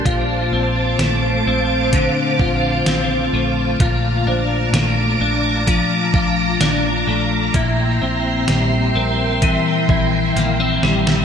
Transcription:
Already playing: G3 D4 A4 A5
0.05 A#1 A#2 F4 C5 F5 D6, kick, closed hi-hat
0.52 A#1 C4
0.99 A#1 A3, snare, closed hi-hat
1.46 A#1 C4
1.93 D3, kick, closed hi-hat
2.39 A#1 F4, kick
2.86 A#1 C4, snare, closed hi-hat
3.33 A#1 A3
3.80 A#1 A#2 F4 A5 A#5 D6, kick, closed hi-hat
4.27 A#1 D4 C5
4.73 A#1 A3, snare, closed hi-hat
5.20 A#1 D4
5.67 F3, kick, closed hi-hat
6.14 A#1 F4, kick
6.61 A#1 D4, snare, closed hi-hat
7.07 A#1 A3
7.54 A#1 A#2 E4 E5 G5 C6, kick, closed hi-hat
8.02 A#1 C4
8.48 A#1 G3, snare, closed hi-hat
8.95 A#1 C4 A#4
9.42 E3, kick, closed hi-hat
9.89 A#1 E4, kick
10.36 A#1 A#3, snare, closed hi-hat
10.60 C4
10.83 A#1 G3, snare
11.07 snare

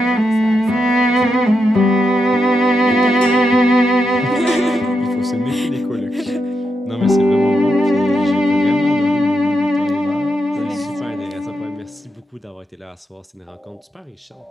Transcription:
Already playing: A3 B3 F4
0.17 A3
0.67 A3 B3
1.21 C4
1.47 A3
1.75 G3 B3
2.33 D4
2.91 F4
3.21 G4
3.52 B3
4.14 C4
4.47 D4
4.81 B3
5.51 D4
6.26 B3
7.01 G3 B3 D4
7.06 D4 G4

